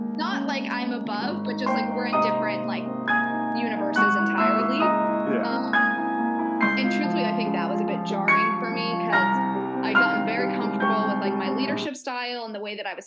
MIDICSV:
0, 0, Header, 1, 2, 480
1, 0, Start_track
1, 0, Key_signature, -4, "major"
1, 0, Tempo, 930233
1, 630, Time_signature, 3, 2, 24, 8
1, 1594, Tempo, 864553
1, 2554, Tempo, 934579
1, 3034, Tempo, 862069
1, 3994, Tempo, 831025
1, 5434, Tempo, 858369
1, 6499, End_track
2, 0, Start_track
2, 0, Title_t, "Grand piano"
2, 0, Program_c, 0, 0
2, 0, Control_c, 0, 64, 127
2, 0, Note_on_c, 0, 39, 54
2, 0, Note_on_c, 0, 56, 38
2, 0, Note_on_c, 0, 58, 38
2, 0, Note_on_c, 0, 70, 53
2, 0, Note_on_c, 0, 75, 55
2, 0, Note_on_c, 0, 79, 55
2, 0, Note_on_c, 0, 82, 74
2, 156, Note_on_c, 0, 61, 37
2, 295, Note_off_c, 0, 58, 0
2, 367, Note_off_c, 0, 75, 0
2, 367, Note_off_c, 0, 79, 0
2, 368, Note_off_c, 0, 70, 0
2, 385, Note_off_c, 0, 82, 0
2, 397, Note_on_c, 0, 58, 38
2, 537, Note_off_c, 0, 61, 0
2, 603, Note_off_c, 0, 39, 0
2, 628, Note_on_c, 0, 32, 52
2, 632, Note_off_c, 0, 58, 0
2, 639, Control_c, 0, 64, 0
2, 640, Note_off_c, 0, 56, 0
2, 728, Control_c, 0, 64, 127
2, 750, Note_on_c, 0, 63, 43
2, 858, Note_on_c, 0, 84, 77
2, 861, Note_on_c, 0, 58, 48
2, 865, Note_on_c, 0, 72, 64
2, 866, Note_on_c, 0, 79, 61
2, 939, Note_off_c, 0, 63, 0
2, 985, Note_on_c, 0, 63, 47
2, 1053, Note_off_c, 0, 58, 0
2, 1085, Note_off_c, 0, 72, 0
2, 1086, Note_off_c, 0, 79, 0
2, 1097, Note_on_c, 0, 87, 88
2, 1099, Note_off_c, 0, 84, 0
2, 1100, Note_on_c, 0, 48, 46
2, 1100, Note_on_c, 0, 82, 65
2, 1103, Note_on_c, 0, 75, 68
2, 1174, Note_off_c, 0, 63, 0
2, 1225, Note_on_c, 0, 63, 43
2, 1295, Note_off_c, 0, 48, 0
2, 1348, Note_on_c, 0, 58, 42
2, 1423, Note_off_c, 0, 63, 0
2, 1474, Note_on_c, 0, 60, 40
2, 1546, Note_off_c, 0, 58, 0
2, 1572, Note_off_c, 0, 82, 0
2, 1573, Note_off_c, 0, 75, 0
2, 1586, Note_off_c, 0, 87, 0
2, 1587, Note_on_c, 0, 92, 81
2, 1592, Note_on_c, 0, 58, 41
2, 1593, Note_on_c, 0, 87, 59
2, 1595, Note_off_c, 0, 60, 0
2, 1595, Note_on_c, 0, 80, 63
2, 1717, Note_on_c, 0, 63, 45
2, 1796, Note_off_c, 0, 58, 0
2, 1848, Note_on_c, 0, 58, 50
2, 1916, Note_off_c, 0, 63, 0
2, 1969, Note_on_c, 0, 63, 55
2, 2039, Note_off_c, 0, 58, 0
2, 2062, Note_off_c, 0, 32, 0
2, 2062, Note_off_c, 0, 87, 0
2, 2063, Note_off_c, 0, 80, 0
2, 2076, Note_on_c, 0, 90, 87
2, 2081, Note_off_c, 0, 92, 0
2, 2084, Note_on_c, 0, 32, 59
2, 2084, Note_on_c, 0, 78, 67
2, 2084, Note_on_c, 0, 85, 73
2, 2086, Note_off_c, 0, 63, 0
2, 2094, Control_c, 0, 64, 0
2, 2189, Control_c, 0, 64, 127
2, 2203, Note_on_c, 0, 64, 47
2, 2301, Note_off_c, 0, 78, 0
2, 2301, Note_off_c, 0, 85, 0
2, 2310, Note_on_c, 0, 88, 102
2, 2313, Note_off_c, 0, 90, 0
2, 2314, Note_on_c, 0, 58, 53
2, 2318, Note_on_c, 0, 84, 72
2, 2320, Note_on_c, 0, 76, 77
2, 2388, Note_off_c, 0, 64, 0
2, 2433, Note_on_c, 0, 64, 50
2, 2504, Note_off_c, 0, 58, 0
2, 2538, Note_off_c, 0, 76, 0
2, 2538, Note_off_c, 0, 84, 0
2, 2543, Note_on_c, 0, 87, 91
2, 2546, Note_on_c, 0, 49, 52
2, 2550, Note_off_c, 0, 88, 0
2, 2551, Note_on_c, 0, 75, 72
2, 2552, Note_on_c, 0, 82, 73
2, 2622, Note_off_c, 0, 64, 0
2, 2668, Note_on_c, 0, 64, 50
2, 2738, Note_off_c, 0, 49, 0
2, 2781, Note_on_c, 0, 58, 55
2, 2865, Note_off_c, 0, 64, 0
2, 2903, Note_on_c, 0, 60, 45
2, 2981, Note_off_c, 0, 58, 0
2, 3012, Note_off_c, 0, 75, 0
2, 3012, Note_off_c, 0, 82, 0
2, 3023, Note_off_c, 0, 87, 0
2, 3024, Note_on_c, 0, 92, 101
2, 3027, Note_on_c, 0, 58, 52
2, 3028, Note_off_c, 0, 60, 0
2, 3030, Note_on_c, 0, 80, 68
2, 3031, Note_on_c, 0, 87, 74
2, 3156, Note_on_c, 0, 64, 46
2, 3229, Note_off_c, 0, 58, 0
2, 3272, Note_on_c, 0, 58, 58
2, 3351, Note_off_c, 0, 64, 0
2, 3389, Note_on_c, 0, 64, 61
2, 3468, Note_off_c, 0, 58, 0
2, 3497, Note_off_c, 0, 80, 0
2, 3497, Note_off_c, 0, 87, 0
2, 3498, Note_off_c, 0, 32, 0
2, 3509, Note_on_c, 0, 96, 109
2, 3515, Note_off_c, 0, 64, 0
2, 3516, Note_off_c, 0, 92, 0
2, 3517, Note_on_c, 0, 37, 61
2, 3519, Note_on_c, 0, 84, 79
2, 3519, Note_on_c, 0, 91, 76
2, 3532, Control_c, 0, 64, 0
2, 3624, Control_c, 0, 64, 127
2, 3636, Note_on_c, 0, 65, 53
2, 3745, Note_on_c, 0, 53, 62
2, 3828, Note_off_c, 0, 65, 0
2, 3868, Note_on_c, 0, 65, 56
2, 3940, Note_off_c, 0, 53, 0
2, 3978, Note_on_c, 0, 49, 63
2, 4060, Note_off_c, 0, 65, 0
2, 4111, Note_on_c, 0, 65, 58
2, 4177, Note_off_c, 0, 49, 0
2, 4223, Note_on_c, 0, 53, 57
2, 4303, Note_off_c, 0, 65, 0
2, 4348, Note_on_c, 0, 55, 47
2, 4419, Note_off_c, 0, 53, 0
2, 4447, Note_off_c, 0, 84, 0
2, 4447, Note_off_c, 0, 91, 0
2, 4458, Note_on_c, 0, 97, 103
2, 4459, Note_on_c, 0, 53, 54
2, 4461, Note_on_c, 0, 85, 86
2, 4464, Note_on_c, 0, 92, 76
2, 4465, Note_off_c, 0, 96, 0
2, 4469, Note_off_c, 0, 55, 0
2, 4590, Note_on_c, 0, 65, 51
2, 4657, Note_off_c, 0, 53, 0
2, 4711, Note_on_c, 0, 53, 57
2, 4782, Note_off_c, 0, 65, 0
2, 4824, Note_on_c, 0, 65, 59
2, 4902, Note_off_c, 0, 53, 0
2, 4922, Note_off_c, 0, 85, 0
2, 4924, Note_off_c, 0, 92, 0
2, 4925, Note_off_c, 0, 37, 0
2, 4944, Note_off_c, 0, 97, 0
2, 4946, Note_on_c, 0, 36, 75
2, 4946, Note_on_c, 0, 94, 104
2, 4947, Note_off_c, 0, 65, 0
2, 4950, Note_on_c, 0, 89, 81
2, 4954, Note_on_c, 0, 82, 84
2, 4958, Control_c, 0, 64, 0
2, 5063, Control_c, 0, 64, 127
2, 5069, Note_on_c, 0, 60, 52
2, 5189, Note_on_c, 0, 55, 62
2, 5262, Note_off_c, 0, 60, 0
2, 5303, Note_on_c, 0, 60, 58
2, 5383, Note_off_c, 0, 55, 0
2, 5409, Note_off_c, 0, 89, 0
2, 5411, Note_off_c, 0, 82, 0
2, 5422, Note_on_c, 0, 89, 116
2, 5429, Note_on_c, 0, 51, 60
2, 5429, Note_on_c, 0, 77, 85
2, 5430, Note_off_c, 0, 94, 0
2, 5430, Note_on_c, 0, 84, 84
2, 5499, Note_off_c, 0, 60, 0
2, 5550, Note_on_c, 0, 60, 59
2, 5620, Note_off_c, 0, 51, 0
2, 5663, Note_on_c, 0, 55, 58
2, 5741, Note_off_c, 0, 60, 0
2, 5785, Note_on_c, 0, 56, 51
2, 5858, Note_off_c, 0, 55, 0
2, 5885, Note_off_c, 0, 77, 0
2, 5885, Note_off_c, 0, 84, 0
2, 5899, Note_on_c, 0, 91, 72
2, 5904, Note_off_c, 0, 89, 0
2, 5905, Note_on_c, 0, 79, 50
2, 5906, Note_on_c, 0, 55, 49
2, 5907, Note_off_c, 0, 56, 0
2, 5909, Note_on_c, 0, 85, 57
2, 6027, Note_on_c, 0, 60, 50
2, 6100, Note_off_c, 0, 55, 0
2, 6130, Note_off_c, 0, 79, 0
2, 6132, Note_off_c, 0, 85, 0
2, 6144, Note_off_c, 0, 91, 0
2, 6146, Note_on_c, 0, 55, 60
2, 6220, Note_off_c, 0, 60, 0
2, 6263, Note_on_c, 0, 60, 61
2, 6340, Note_off_c, 0, 55, 0
2, 6366, Note_off_c, 0, 36, 0
2, 6384, Note_on_c, 0, 34, 60
2, 6387, Note_off_c, 0, 60, 0
2, 6400, Control_c, 0, 64, 0
2, 6497, Control_c, 0, 64, 127
2, 6499, Note_off_c, 0, 34, 0
2, 6499, End_track
0, 0, End_of_file